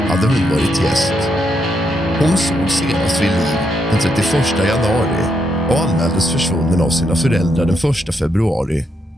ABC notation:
X:1
M:4/4
L:1/8
Q:1/4=115
K:E
V:1 name="Overdriven electric guitar" clef=bass
F,, C, E, C A, C E, C, | F,, C, E, C A, C E, C, | [E,G,B,E]8- | [E,G,B,E]8 |]